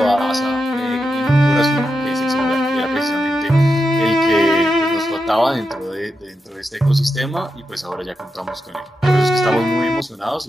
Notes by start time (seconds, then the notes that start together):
Already playing: B3
0.18 C4, darbuka tek
0.73 B3, darbuka ka
1.02 C4
1.27 D4, darbuka dum
1.78 B3
1.84 C4, darbuka tek
2.12 darbuka ka
2.39 darbuka tek
2.96 D4
3.50 E4, darbuka dum
4.61 darbuka ka
5.71 darbuka tek
5.99 darbuka ka
6.81 darbuka dum
7.37 darbuka tek
7.92 darbuka tek
8.20 darbuka ka
8.48 darbuka tek
8.75 darbuka ka
9.03 F#4, darbuka dum
9.52 D4
9.58 E4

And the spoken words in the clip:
basa eh, en un corazón que es el celular y era precisamente el que pues nos faltaba dentro de, dentro de este ecosistema y pues ahora ya contamos con él. Por eso es que estamos muy emocionados